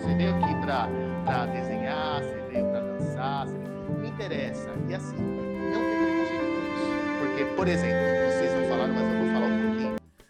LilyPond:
<<
  \new Staff \with { instrumentName = "Felt piano" } { \time 6/8 \key c \major \tempo 4. = 48 << { r8 a''4 g''4. | d''4. r4. | r2. | r2. | } \\ { f,8 c8 g'8 c8 a8 c8 | g,8 d8 g'8 d8 a8 d8 | c,16 c''16 g'16 c''16 e'16 f'16 e'16 c''16 e'16 c''16 g'16 c''16 | f,16 c''16 a'16 c''16 f'16 g'16 f'16 c''16 f'16 c''16 a'16 c''16 | } >> }
  \new Staff \with { instrumentName = "Cello" } { \time 6/8 \key c \major c'8 d'8 c'8 c'4. | b4. d'8 c'8 b8 | r8 e'4 d'4. | c'4. a4. | }
  \new Staff \with { instrumentName = "Viola" } { \time 6/8 \key c \major a16 g16 a16 g16 a16 g16 a16 g16 a16 g16 a16 g16 | a16 g16 a16 g16 a16 g16 a16 g16 a16 g16 a16 g16 | c''2. | a'2. | }
>>